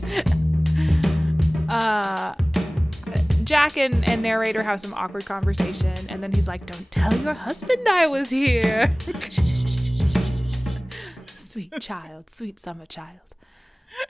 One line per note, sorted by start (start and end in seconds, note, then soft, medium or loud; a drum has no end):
0.26 1.60 D#2 loud
0.26 kick loud
0.26 closed hi-hat medium
0.66 closed hi-hat medium
0.89 kick medium
0.89 snare soft
1.03 snare loud
1.03 closed hi-hat medium
1.39 kick medium
1.39 closed hi-hat medium
1.80 closed hi-hat medium
2.04 closed hi-hat soft
2.17 closed hi-hat medium
2.39 2.72 D#2 medium
2.39 kick medium
2.54 snare loud
2.54 closed hi-hat medium
2.77 kick medium
2.93 closed hi-hat medium
3.15 kick medium
3.15 closed hi-hat medium
3.30 kick loud
3.30 closed hi-hat medium
3.69 closed hi-hat medium
3.92 kick medium
3.92 snare soft
4.07 snare loud
4.07 closed hi-hat medium
4.46 closed hi-hat medium
4.84 closed hi-hat medium
5.21 closed hi-hat medium
5.43 kick medium
5.58 snare loud
5.58 closed hi-hat medium
5.81 kick medium
5.96 closed hi-hat medium
6.34 kick loud
6.34 closed hi-hat medium
6.73 closed hi-hat medium
6.96 kick medium
6.96 snare soft
7.11 snare loud
7.11 closed hi-hat medium
7.50 closed hi-hat medium
7.88 closed hi-hat medium
8.25 closed hi-hat medium
8.47 kick medium
8.62 snare loud
8.62 closed hi-hat medium
8.85 kick medium
9.00 closed hi-hat medium
9.38 10.71 B1 loud
9.38 kick loud
9.38 closed hi-hat medium
9.77 closed hi-hat medium
10.00 kick medium
10.00 snare soft
10.15 snare loud
10.15 closed hi-hat medium
10.53 closed hi-hat medium
10.92 closed hi-hat medium
11.28 closed hi-hat medium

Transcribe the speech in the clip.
uh Jack and, and narrator have some awkward conversation, and then he's like, Don't tell your husband I was here. sweet child, sweet summer child.